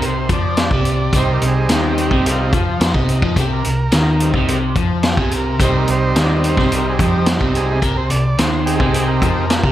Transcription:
Already playing: fingered electric bass C2, overdriven electric guitar C3
0.02 transistor combo organ C5, closed hi-hat
0.29 fingered electric bass F2, overdriven electric guitar F3, transistor combo organ D5, kick, closed hi-hat
0.57 snare, closed hi-hat
0.71 fingered electric bass C2, overdriven electric guitar C3, kick
0.85 closed hi-hat
1.13 fingered electric bass C2, overdriven electric guitar C3, transistor combo organ G3 C4, kick, closed hi-hat
1.17 transistor combo organ D#4 C5
1.33 transistor combo organ A#4
1.42 fingered electric bass C2, overdriven electric guitar C3, closed hi-hat
1.48 transistor combo organ G#4
1.69 fingered electric bass D#2, overdriven electric guitar D#3, snare, closed hi-hat
1.75 transistor combo organ G4
1.98 closed hi-hat
2.11 fingered electric bass C2, overdriven electric guitar C3, kick
2.26 transistor combo organ G3 C4 D#4, closed hi-hat
2.31 transistor combo organ F4
2.53 fingered electric bass F2, overdriven electric guitar F3, kick, closed hi-hat
2.80 fingered electric bass F2, overdriven electric guitar F3, snare, closed hi-hat
2.84 transistor combo organ D#4
2.94 fingered electric bass C2, overdriven electric guitar C3, kick
3.09 closed hi-hat
3.22 fingered electric bass F2, overdriven electric guitar F3, kick
3.36 fingered electric bass C2, overdriven electric guitar C3, transistor combo organ G4, kick, closed hi-hat
3.53 transistor combo organ A#4
3.64 fingered electric bass C2, overdriven electric guitar C3, closed hi-hat
3.92 fingered electric bass D#2, overdriven electric guitar D#3, snare, closed hi-hat
4.20 transistor combo organ G3 C4 D#4, closed hi-hat
4.33 fingered electric bass C2, overdriven electric guitar C3, kick
4.48 closed hi-hat
4.76 fingered electric bass F2, overdriven electric guitar F3, kick, closed hi-hat
5.03 snare, closed hi-hat
5.07 transistor combo organ G4
5.17 fingered electric bass C2, overdriven electric guitar C3, transistor combo organ G#4, kick
5.31 closed hi-hat
5.36 transistor combo organ A#4
5.60 fingered electric bass C2, overdriven electric guitar C3, transistor combo organ G3 C4 D#4, kick, closed hi-hat
5.64 transistor combo organ C5
5.78 transistor combo organ A#4
5.87 fingered electric bass C2, overdriven electric guitar C3, closed hi-hat
5.92 transistor combo organ C5
6.16 fingered electric bass D#2, overdriven electric guitar D#3, snare, closed hi-hat
6.20 transistor combo organ D5
6.44 closed hi-hat
6.49 transistor combo organ C5
6.57 fingered electric bass C2, overdriven electric guitar C3, kick, snare
6.72 transistor combo organ A#4, closed hi-hat
6.90 transistor combo organ G#4
6.99 fingered electric bass F2, overdriven electric guitar F3, kick, closed hi-hat
7.04 transistor combo organ G4
7.26 snare, closed hi-hat
7.40 fingered electric bass C2, overdriven electric guitar C3, kick
7.55 transistor combo organ G#4, closed hi-hat
7.82 fingered electric bass C2, overdriven electric guitar C3, transistor combo organ A#4, kick, closed hi-hat
7.97 transistor combo organ C5
8.10 fingered electric bass C2, overdriven electric guitar C3, transistor combo organ D5, closed hi-hat
8.38 fingered electric bass D#2, overdriven electric guitar D#3, transistor combo organ C5, snare, closed hi-hat
8.65 transistor combo organ C4 D#4 G4 G#4, closed hi-hat
8.80 fingered electric bass C2, overdriven electric guitar C3, kick
8.94 closed hi-hat
9.07 transistor combo organ A#4
9.22 fingered electric bass F2, overdriven electric guitar F3, kick, closed hi-hat
9.50 snare, closed hi-hat
9.63 fingered electric bass C2, overdriven electric guitar C3, kick

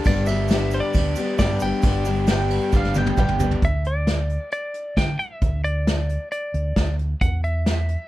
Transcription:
Already playing: overdriven electric guitar G3 D4
0.04 fingered electric bass G1, twelve-string acoustic guitar G2 D3 G3 B3 D4 G4, electric slide guitar D5, kick, crash, shaker
0.26 twelve-string acoustic guitar D4 G4, electric slide guitar E5, ride, shaker
0.30 twelve-string acoustic guitar G3 B3
0.48 twelve-string acoustic guitar G2 D3 G3 B3, snare, ride, shaker
0.52 twelve-string acoustic guitar D4 G4
0.71 overdriven electric guitar G3, electric slide guitar C5, ride, shaker
0.80 electric slide guitar D5
0.93 fingered electric bass D2, twelve-string acoustic guitar G3 B3 D4, kick, ride, shaker
0.98 twelve-string acoustic guitar G4
1.16 twelve-string acoustic guitar B3 D4 G4, ride, shaker
1.20 twelve-string acoustic guitar G3
1.38 fingered electric bass G2, twelve-string acoustic guitar G2 D3 G3 B3 D4 G4, electric slide guitar D5, kick, snare, ride, shaker
1.60 fingered electric bass G1, twelve-string acoustic guitar B3 D4 G4, electric slide guitar G5, ride, shaker
1.64 twelve-string acoustic guitar G3
1.82 fingered electric bass G1, twelve-string acoustic guitar G2 D3 G3 B3 D4 G4, kick, ride, shaker
2.05 twelve-string acoustic guitar G3 B3 D4 G4, ride, shaker
2.16 shaker
2.27 twelve-string acoustic guitar G2 D3 G3 B3 D4 G4, mandolin G5, snare, ride, shaker
2.50 overdriven electric guitar G3, ride
2.61 shaker
2.72 fingered electric bass G1, twelve-string acoustic guitar G3 B3 D4 G4, kick, snare, shaker
2.76 mandolin F5
2.84 snare
2.94 twelve-string acoustic guitar G3 B3 D4 G4, mandolin G5, high tom, shaker
3.06 high tom
3.17 fingered electric bass G1, twelve-string acoustic guitar G2 D3 G3 B3 D4 G4, mandolin G5, kick, mid tom, shaker
3.28 mid tom
3.40 twelve-string acoustic guitar G3 B3 D4 G4, floor tom, shaker
3.51 floor tom
3.62 fingered electric bass D2, electric slide guitar E5, kick, closed hi-hat
3.85 electric slide guitar D5, closed hi-hat
4.07 snare, closed hi-hat
4.29 closed hi-hat
4.51 electric slide guitar D5, closed hi-hat
4.74 closed hi-hat
4.97 fingered electric bass D3, electric slide guitar G5, kick, snare, closed hi-hat
5.19 electric slide guitar E5, closed hi-hat
5.41 fingered electric bass D2, kick, closed hi-hat
5.64 electric slide guitar D5, closed hi-hat
5.87 snare, closed hi-hat
6.09 closed hi-hat
6.32 electric slide guitar D5, closed hi-hat
6.54 fingered electric bass D2, closed hi-hat
6.76 fingered electric bass D2, kick, snare, closed hi-hat
6.99 closed hi-hat
7.21 fingered electric bass E2, electric slide guitar F#5, kick, closed hi-hat
7.44 electric slide guitar E5, closed hi-hat
7.66 snare, closed hi-hat
7.88 closed hi-hat

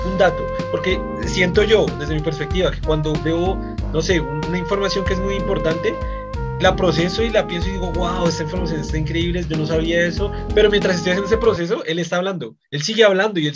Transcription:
Already playing: upright bass F1, flugelhorn C5
0.17 snare
0.28 ride
0.48 ride
0.59 upright bass G1, snare, hi-hat pedal, ride
0.81 snare
0.90 upright bass D2, tine electric piano G#3 A#3 D#4 G4, kick, ride
1.23 upright bass C2, flugelhorn A#4, kick, ride
1.54 flugelhorn G4, kick, ride
1.87 upright bass E1, flugelhorn F4, snare, hi-hat pedal, ride
2.08 kick
2.14 flugelhorn G#4
2.19 flugelhorn G4, ride
2.39 snare, ride
2.51 upright bass F1, kick, ride
2.72 snare
2.83 flugelhorn D#4, kick, ride
3.04 flugelhorn D#4, ride
3.14 upright bass G#1, flugelhorn F4, snare, hi-hat pedal, ride
3.36 snare
3.45 tine electric piano G#3 A#3 D#4 F4, kick, ride
3.78 upright bass G1, kick, ride
4.10 upright bass A#1, flugelhorn A#4, kick, ride
4.42 upright bass E1, snare, hi-hat pedal, ride
4.74 flugelhorn C5, ride
4.95 snare, ride
5.06 upright bass F1, kick, ride
5.28 snare
5.36 tine electric piano G#3 A#3 D#4 G#4, ride
5.60 ride
5.70 upright bass G#1, snare, hi-hat pedal, ride
5.92 snare
6.01 kick, ride
6.33 upright bass C2, flugelhorn A#4, kick, ride
6.65 tine electric piano G#3 A#3 D#4 F4, flugelhorn G4, kick, ride
6.98 upright bass E1, snare, hi-hat pedal, ride
7.19 kick
7.29 flugelhorn G#4, ride
7.50 snare, ride
7.62 upright bass F1, flugelhorn A#4, kick, ride
7.83 snare
7.93 tine electric piano G#3 A#3 D#4 F4, kick, ride
8.25 upright bass G1, snare, hi-hat pedal, ride
8.47 snare
8.56 tine electric piano G#3 A#3 D#4 G4, kick, ride
8.79 ride
8.89 upright bass C2, kick, ride
9.21 kick, ride
9.43 snare, ride
9.52 upright bass G#1, tine electric piano G#3 A#3 D#4 G4, snare, hi-hat pedal, ride
9.74 kick
9.85 ride
10.06 snare, ride
10.17 upright bass F1, flugelhorn G#4, kick, ride
10.38 snare
10.47 tine electric piano G#3 A#3 D#4 G5, flugelhorn G#4, kick, ride
10.70 ride
10.81 upright bass G#1, snare, hi-hat pedal, ride
11.02 snare
11.11 flugelhorn C5, ride
11.33 kick, ride
11.44 upright bass G1, ride

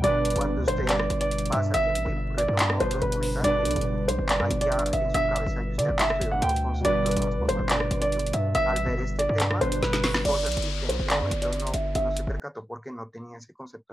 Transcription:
0.00 808-style bass G1, synth keys B2 G3, grand piano D5, closed hi-hat
0.04 synth keys D4 B4
0.25 closed hi-hat
0.30 closed hi-hat
0.36 808-style bass G1, closed hi-hat
0.41 closed hi-hat
0.57 808-style bass D2
0.68 808-style bass G1, grand piano C5, closed hi-hat
0.78 808-style bass G1
0.89 grand piano D5, clap, closed hi-hat
0.99 cross-stick
1.10 808-style bass G1, closed hi-hat
1.21 grand piano D5, closed hi-hat
1.31 closed hi-hat
1.38 closed hi-hat
1.46 closed hi-hat
1.52 808-style bass G2, grand piano E5, closed hi-hat
1.74 808-style bass G1, grand piano E5, closed hi-hat
1.95 808-style bass A1, closed hi-hat
2.06 808-style bass G1
2.38 grand piano D5, closed hi-hat
2.48 808-style bass G2
2.59 clap, closed hi-hat
2.70 cross-stick
2.79 808-style bass G1, synth keys B2 G3 D4 B4, grand piano C5, closed hi-hat
2.91 closed hi-hat
3.02 808-style bass G1, grand piano B4, closed hi-hat
3.12 closed hi-hat
3.23 open hi-hat
3.41 808-style bass G1, synth keys B2 G3, grand piano D5, closed hi-hat
3.46 synth keys D4 B4
3.65 808-style bass B1, closed hi-hat
3.71 closed hi-hat
3.76 808-style bass G1, closed hi-hat
3.81 closed hi-hat
4.08 808-style bass B1, grand piano C5, closed hi-hat
4.19 808-style bass G1
4.29 grand piano D5, clap, closed hi-hat
4.40 808-style bass G2, cross-stick
4.51 808-style bass G1, closed hi-hat
4.61 grand piano D5, closed hi-hat
4.72 closed hi-hat
4.79 closed hi-hat
4.86 closed hi-hat
4.93 808-style bass G1, grand piano E5, closed hi-hat
5.14 808-style bass G1, grand piano E5, closed hi-hat
5.36 closed hi-hat
5.46 808-style bass G1
5.78 808-style bass D3, grand piano D5, closed hi-hat
5.89 808-style bass G1
5.99 grand piano E5, clap, closed hi-hat
6.10 808-style bass F#1, cross-stick
6.21 808-style bass G1, closed hi-hat
6.31 grand piano F#5
6.42 808-style bass D2, grand piano G5, closed hi-hat
6.49 closed hi-hat
6.56 closed hi-hat
6.80 synth keys B2 G3
6.85 808-style bass G1, synth keys D4 B4, grand piano D5, closed hi-hat
7.06 closed hi-hat
7.11 closed hi-hat
7.16 808-style bass G1, closed hi-hat
7.22 closed hi-hat
7.38 808-style bass D2
7.48 808-style bass G1, grand piano C5, closed hi-hat
7.59 808-style bass G1
7.69 grand piano D5, clap, closed hi-hat
7.80 cross-stick
7.91 808-style bass G1, closed hi-hat
8.02 grand piano D5, closed hi-hat
8.12 closed hi-hat
8.19 closed hi-hat
8.27 closed hi-hat
8.33 808-style bass G2, grand piano E5, closed hi-hat
8.55 808-style bass G1, grand piano E5, closed hi-hat
8.76 808-style bass A1, closed hi-hat
8.87 808-style bass G1
9.19 grand piano D5, closed hi-hat
9.29 808-style bass G2
9.40 clap, closed hi-hat
9.51 cross-stick
9.60 808-style bass G1, synth keys B2 G3 D4 B4, grand piano C5, closed hi-hat
9.72 closed hi-hat
9.82 808-style bass G1, grand piano B4, snare, closed hi-hat
9.93 snare, closed hi-hat
10.04 snare, open hi-hat
10.14 snare
10.25 808-style bass G1, grand piano D5, closed hi-hat, crash, downlifter
10.46 808-style bass B1, closed hi-hat
10.52 closed hi-hat
10.57 808-style bass G1, closed hi-hat
10.62 closed hi-hat
10.89 808-style bass B1, grand piano C5, closed hi-hat
10.99 808-style bass G1
11.10 grand piano D5, clap, closed hi-hat
11.21 808-style bass G2
11.31 808-style bass G1, closed hi-hat
11.42 grand piano D5, closed hi-hat
11.53 closed hi-hat
11.60 closed hi-hat
11.67 closed hi-hat
11.74 808-style bass G1, grand piano E5, closed hi-hat
11.95 808-style bass G1, grand piano E5, closed hi-hat
12.17 closed hi-hat
12.27 808-style bass G1

